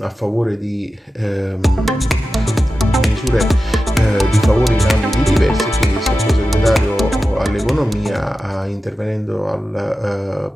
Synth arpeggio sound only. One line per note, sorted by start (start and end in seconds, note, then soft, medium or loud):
1.78 1.82 A3 medium
1.88 1.93 C4 medium
2.34 2.39 A3 medium
2.81 2.86 A3 medium
2.94 2.98 C4 loud
3.40 3.44 A3 medium
3.87 3.91 A3 medium
3.97 4.02 C4 medium
4.43 4.49 A3 medium
4.90 4.95 A3 medium
5.03 5.07 C4 loud
5.50 5.54 A3 medium
5.96 6.00 A3 medium
6.06 6.11 C4 loud
6.53 6.58 A3 medium
6.99 7.04 A3 medium
7.12 7.16 C4 loud
7.59 7.63 A3 medium
8.06 8.09 A3 medium
8.15 8.21 C4 loud
8.39 8.44 A3 medium
8.62 8.67 A4 medium
8.85 8.93 A4 medium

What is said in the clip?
a favore di ehm, misure eh, di favore in ambiti diversi quindi il sottosegretario all'economia intervenendo al